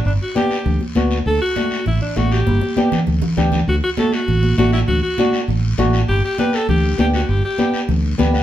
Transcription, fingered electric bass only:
X:1
M:4/4
L:1/8
Q:1/4=199
K:D
V:1 name="Fingered electric bass" clef=bass
G,,, z3 D,, z D,,2 | D,, z3 A,,, z A,,,2 | G,,, z3 D,, z D,,2 | D,, z3 A,,,2 A,,,2 |
D,, z3 A,,,2 A,,,2 | G,,, z3 D,,2 D,,2 | G,,, z3 D,,2 D,,2 |]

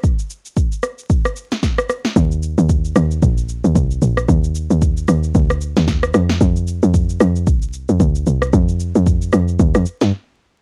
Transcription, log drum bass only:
X:1
M:4/4
L:1/16
Q:"Swing 16ths" 1/4=113
K:Fmix
V:1 name="Log drum bass" clef=bass
z16 | E,,3 E,,3 E,,2 B,,,3 E,, C,,2 B,,,2 | E,,3 E,,3 E,,2 D,,3 E,,3 F,,2 | F,,3 F,,3 F,,2 C,,3 F,, D,,2 C,,2 |
F,,3 F,,3 F,,2 E,, F,, z G,, z4 |]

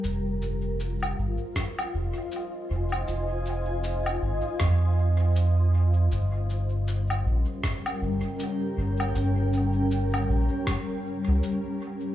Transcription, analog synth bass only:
X:1
M:4/4
L:1/16
Q:"Swing 16ths" 1/4=79
K:Fm
V:1 name="Analog synth bass" clef=bass
F,,,6 A,,, z3 F,,, z3 F,,,2 | F,,,6 A,,, z F,,8 | G,,,6 B,,, z3 G,,, z3 G,,,2 | G,,,6 B,,, z4 D,, z4 |]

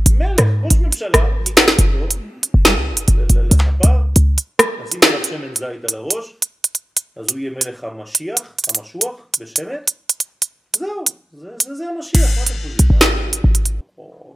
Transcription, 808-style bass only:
X:1
M:4/4
L:1/16
Q:1/4=139
K:F#mix
V:1 name="808-style bass" clef=bass
G,,,3 G,,3 G,,,2 z2 G,,,6 | F,,,4 z3 F,,,2 C,,3/2 F,,,3/2 F,,,2 F,,,2 | C,,3 C,,3 C,,2 z8 | z16 |
z16 | z16 | z16 | G,,,6 B,,, G,,,4- G,,, G,,,4 |]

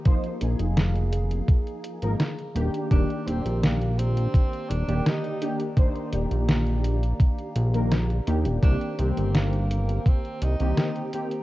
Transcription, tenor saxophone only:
X:1
M:4/4
L:1/16
Q:1/4=84
K:Eb
V:1 name="Tenor saxophone"
z16 | D2 C2 B,2 C4 D2 E3 z | z16 | D2 C2 B,4 C2 E4 z2 |]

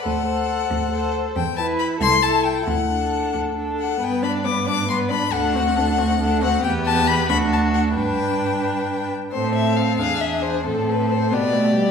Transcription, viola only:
X:1
M:6/8
L:1/8
Q:3/8=91
K:G
V:1 name="Viola"
A A3 A2 | z E2 E E2 | z D3 D2 | B, D B, D B, D |
D C D C D C | B,3 D3 | D4- D z | [K:Am] C3 D3 |
C3 B, A, G, |]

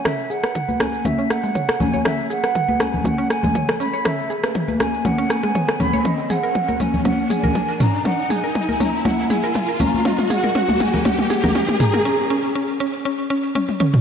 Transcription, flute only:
X:1
M:4/4
L:1/8
Q:"Swing 16ths" 1/4=120
K:F#mix
V:1 name="Flute"
e f2 g e f2 g | e f2 g f g2 b | e z2 g f g2 b | d f2 g f g2 a |
f g2 a f g2 a | d f2 g f z2 a | z8 |]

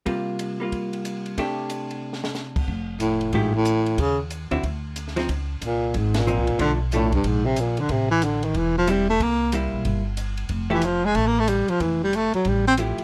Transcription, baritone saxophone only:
X:1
M:4/4
L:1/8
Q:"Swing" 1/4=184
K:F
V:1 name="Baritone saxophone" clef=bass
z8 | z8 | z2 A,,2 _A,, =A,,3 | _D, z6 z |
z2 B,,2 _A,, B,,3 | D, z A,, G,, _A,, C, B,, D, | C, E, D, _E, =E, F, G, A, | B,2 z6 |
z E, F, _A, (3=A, B, A, G, F, | E, G, A, _G, =G, C z2 |]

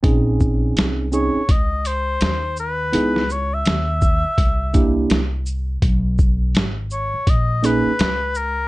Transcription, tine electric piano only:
X:1
M:4/4
L:1/8
Q:"Swing 16ths" 1/4=83
K:Cblyd
V:1 name="Tine electric piano"
[=CDEA]3 [CDEA] z4 | [CE_FA] z4 [B,=D=E=G] z2 | z4 z [^A,^C^D^G] z2 |]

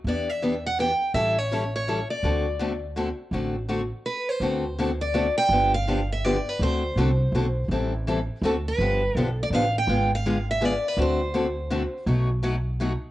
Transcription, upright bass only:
X:1
M:3/4
L:1/8
Q:"Swing" 1/4=165
K:Dmix
V:1 name="Upright bass" clef=bass
E,,6 | A,,,6 | D,,6 | A,,,4 z2 |
D,,6 | G,,,6 | D,,2 C,,2 B,,,2 | A,,,4 D,,2 |
G,,,2 B,,,2 A,,,2 | ^G,,,6 | D,,6 | B,,,6 |]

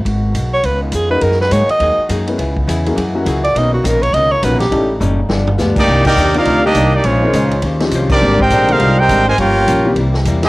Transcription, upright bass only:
X:1
M:4/4
L:1/8
Q:"Swing" 1/4=206
K:F#mix
V:1 name="Upright bass" clef=bass
G,,,2 B,,,2 C,,2 ^E,,2 | F,,2 G,, z D,, z F,,2 | C,,2 E,,2 F,,2 C,,2 | B,,,2 A,,,2 C,,2 A,,,2 |
=A,,,2 F,,,2 =G,,,2 =D,,2 | [K:Cm] C,,2 E,,2 D,,2 C,,2 | B,,,2 _D,,2 E,,2 C,,2 | A,,,2 B,,,2 C,,2 A,,,2 |
G,,,2 B,,,2 C,,2 =E,,2 |]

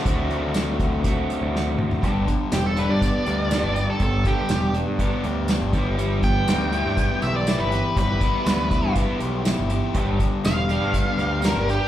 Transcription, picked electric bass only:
X:1
M:4/4
L:1/16
Q:1/4=121
K:G
V:1 name="Picked electric bass" clef=bass
D,,2 D,,8 z D,,3 D,, z | G,,,2 z2 E,,,3 G,,2 z D,,3 G,,,2 z | G,,,2 z2 E,,,3 G,,2 z D,,3 G,,, G,,,2- | G,,,4 D,,3 G,,2 z B,,,3 G,,,2 z |
G,,,2 z2 D,,3 G,,2 z B,,,3 G,,,2 z | G,,,2 z2 E,,,3 G,,2 z D,,3 G,,,2 z |]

